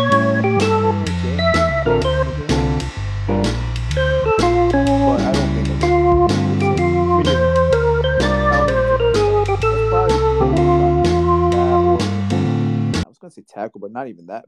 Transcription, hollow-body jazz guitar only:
0.12 G3 C#4 E4
1.85 D3 C4 F4 A4
2.50 D3 C4 F4 A4
3.28 G3 D4 F4 A#4
5.17 G3 C#4 E4
6.29 D3 A3 C4 F4
8.19 G3 D4 F4 A#4
10.40 D3 A3 C4 F4
12.30 D3 A3 C4 F4

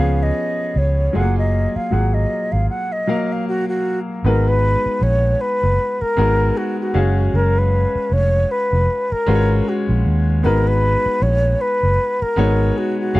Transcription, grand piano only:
Already playing: F3 B3 G4
0.00 C#4 G#4
1.13 F#3 A3 F4 G#4
1.21 A#3
1.91 F#3 A#3 F4 G#4
3.07 F#3 A#3 A#4 F5
4.24 G#3 B3 D#4 F#4 B4
6.17 G#3 B3 D#4 F#4 A#4
6.94 G#3 C#4 F#4 G#4 F5
9.26 G#3 C#4 F4 F#4 B4
9.35 C#5
10.43 G#3 B3 D#4 F#4 B4
12.36 G#3 B3 D#4 F#4 C#5
13.14 G#3 C#4 F#4 G#4 F5

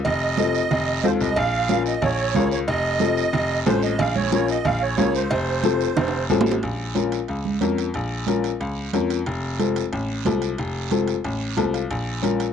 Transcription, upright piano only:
0.38 C4 F4 A4
1.04 C4 F4 A4
1.69 C#4 F4 A#4
2.35 C#4 F4 A#4
3.00 C4 F4 A4
3.66 C4 F4 A4
4.31 C#4 F4 A#4
4.98 C#4 F4 A#4
5.64 C4 F4 A4
6.30 C4 F4 A4
6.95 C#4 F4 A#4
7.60 C#4 F4 A#4
8.27 C#4 F4 A#4
8.93 C#4 F4 A#4
9.59 C4 F4 A4
10.25 C4 F4 A4
10.91 C4 F4 A4
11.57 C4 F4 A4 A5
11.74 F5
12.22 C#4 F4 A#4

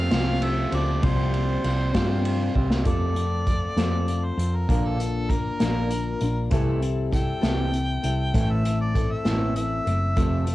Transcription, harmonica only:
Already playing: F5
0.43 E5
0.75 D5
1.05 C5
2.87 D5
4.25 C5
4.56 A#4
4.87 A4
5.31 A#4
7.14 G5
8.51 E5
8.81 D5
9.12 E5
9.56 E5

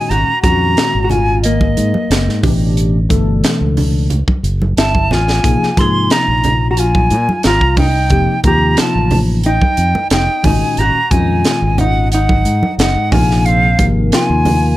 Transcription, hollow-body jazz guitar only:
Already playing: D#4
0.11 F#4
0.44 F#4
1.04 F#4
1.11 F4
1.45 A#3
4.79 E4
5.12 F4
5.80 G#4
6.12 F4
6.71 F#4
6.79 F4
7.47 F4
7.80 D#4
8.47 G4
8.80 F4
9.46 D#4
10.14 D#4
10.47 D#4
10.80 F#4
11.14 D#4
11.81 D#4
12.15 D#4
12.81 D#4
13.13 F4
13.47 C4
14.14 F4

